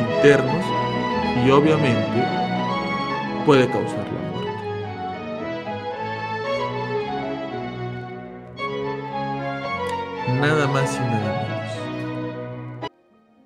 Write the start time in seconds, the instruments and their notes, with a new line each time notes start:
0.05 double bass section E1, cello section E3, viola section G#3 E4, violin section B4 E5
0.19 viola section B3 G#4, violin section G#4 E5
0.32 viola section G#3 E4, violin section B4
0.46 cello section A3, viola section B3 G#4, violin section G#4 E5 A5
0.59 double bass section B1, viola section A3 D#4, cello section B3, violin section F#4 B4 B5
0.72 viola section B3 F#4, violin section A4 D#5
0.84 viola section A3 D#4, violin section F#4 B4
0.96 viola section B3 F#4, violin section A4 D#5
1.10 double bass section E2, viola section G#3 E4, cello section A3, violin section B4 A5
1.23 cello section G#3, viola section B3 G#4, violin section G#4 E5 G#5
1.37 cello section F#3, viola section G#3 E4, violin section B4 F#5
1.49 viola section B3 G#4, violin section G#4 E5
1.61 double bass section A1, cello section E3, viola section C#4 E4, violin section C#5 E5
1.75 viola section A3 C#4, violin section A4 E5
1.90 viola section C#4 E4, violin section C#5
2.02 viola section A3 C#4, violin section A4 E5
2.15 double bass section B1, viola section D#3 D#4, cello section F#3, violin section F#4 B4 F#5
2.28 viola section F#3 F#4, violin section A4 D#5
2.41 viola section D#3 D#4, violin section F#4 B4
2.55 viola section F#3 F#4, cello section B3, violin section A4 D#5 B5
2.67 double bass section C#2, viola section G#3 E4, cello section C#4, violin section G#4 C#5 C#6
2.81 viola section E3 C#4, violin section G#4 C#5
2.96 viola section G#3 E4, violin section G#4 C#5
3.09 viola section E3 C#4, cello section A3, violin section G#4 C#5 A5
3.24 double bass section B1, cello section G#3, viola section G#3 E4, violin section B4 G#5
3.38 viola section E3 B3, violin section G#4 E5
3.51 viola section G#3 E4, violin section B4
3.65 viola section E3 B3, violin section G#4 E5
3.78 viola section D#3 D#4, violin section D#4 B4
3.92 viola section F#3 B3, violin section F#4 D#5
4.05 viola section D#3 D#4, violin section D#4 B4
4.19 viola section F#3 B3, violin section F#4 D#5
4.33 double bass section B1, cello section B2, viola section G#4, violin section B4 B5
4.46 cello section A2, violin section A4 A5
4.58 double bass section G#1, cello section G#2, violin section G#4 G#5
4.86 double bass section F#1, cello section F#2, violin section F#4 F#5, viola section A4
5.13 cello section D#2, double bass section D#2, violin section D#4 D#5
5.39 double bass section E1, cello section E2, violin section E4 E5, viola section B4
5.66 double bass section G#1, cello section G#2, violin section G#4 G#5
5.92 double bass section A1, cello section A2, violin section A4 A5, viola section C#5
6.20 viola section A4
6.45 double bass section B1, cello section B2, viola section G#4, violin section C#5 C#6
6.59 violin section B4 B5
6.72 violin section A4 A5
6.97 double bass section C#2, cello section C#3, violin section G#4 G#5
7.10 violin section F#4 F#5
7.25 violin section E4 E5
7.51 double bass section B1, cello section B2, viola section F#4, violin section F#4 F#5
8.05 double bass section B1, cello section B2
8.57 double bass section C#2, cello section C#3, viola section G#4, violin section C#5 C#6
8.70 violin section B4 B5
8.84 violin section A4 A5
9.11 double bass section C#2, cello section C#3, violin section G#4 G#5, viola section C#5
9.38 violin section F4 F5
9.63 double bass section F#1, cello section F#2, viola section A#4, violin section C#5 C#6
9.78 violin section B4 B5
9.91 violin section A#4 A#5
10.17 double bass section B1, cello section B2, violin section A4 A5, viola section B4
10.42 violin section F#4 F#5
10.68 double bass section C#2, cello section C#3, violin section B4 B5, viola section E5
10.82 violin section A4 A5
10.94 violin section G#4 G#5
11.20 double bass section A1, cello section A2, violin section F#4 F#5, viola section C#5
11.47 violin section E4 E5
11.74 double bass section B1, cello section B2, violin section D#4 D#5, viola section B4
12.29 double bass section B1, cello section B2
12.82 double bass section E1, cello section E2, violin section E4 G#4 B5, viola section B4